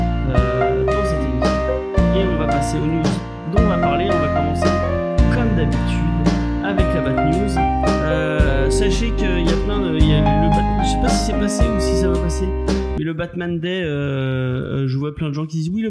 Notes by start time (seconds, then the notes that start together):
Already playing: A#1 F3 A#3 D4 A#4 F5
0.35 C2 C3 G3 C4 D#4 D#5, kick, ride
0.39 G4
0.61 F5
0.88 G3 C4 D#5, ride
0.92 D#4 G4
1.16 C4 D#4 G4
1.42 G3 C4 D#4 D#5, snare, ride
1.46 G4
1.68 C5
1.94 A#1 A#2 D3 F3 D5, kick, ride
1.98 A#3 D4 A#4
2.21 D5
2.49 F3 A#3 D4 F5, ride
2.53 A#4
3.03 F3 A#3 D4 A#4, snare, ride
3.56 F1 F3 C4 F4 G#4 D#5, kick, ride
3.83 F5
4.09 F3 C4 F4 D#5, ride
4.14 G#4
4.36 F5
4.62 F3 C4 D#5, snare, ride
4.66 F4 G#4
4.83 C#5
4.88 D5
5.18 A#1 A#2 D3 F3 A#3 D4 A#4, kick, ride
5.71 F3 A#3 D4 A#4, ride
6.25 F3 A#3 D4 A#4, snare, ride
6.78 C2 C3 G3 C4 D#4 G4 D#5, kick, closed hi-hat
7.17 F5
7.32 G3 C4 D#4 G4, closed hi-hat
7.57 D#4 G4 G5
7.62 C4
7.83 G3 C4 D#4 D#5, snare, closed hi-hat
7.88 G4
8.10 C5
8.39 G1 C3 G3 C4 D#4 G4, kick, closed hi-hat
8.92 G3 C4 D#4 G4, closed hi-hat
9.19 C4 D#4 G4
9.45 G3 C4 D#4 G4, snare, closed hi-hat
9.72 C4 D#4 G4
9.99 G#1 G#2 D#3 G#3 C4 D#4 G#4, kick, closed hi-hat
10.26 G#5
10.52 G#3 C4 D#4 G#5, closed hi-hat
10.56 G#4
10.79 C4 D#4 G#4 G5
10.83 G#3
11.06 G#3 C4 D#4 G#4 F5, snare, closed hi-hat
11.33 G#3 C4 D#4 G#4 D#5
11.59 C2 C3 G3 C4 D#4 G4 D#5, kick, closed hi-hat
12.13 G3 C4 D#4 G4, closed hi-hat
12.66 G3 C4 D#4 G4, snare, closed hi-hat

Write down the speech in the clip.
euh, dans cette émission. Et on va passer aux news dont on va parler. On va commencer comme d'habitude avec la Bat News. Euh, sachez qu'il y a plein de, il y a le Bat, je sais pas si c'est passé ou si ça va passer, mais le Batman Day, euh, euh, je vois plein de gens qui disent oui le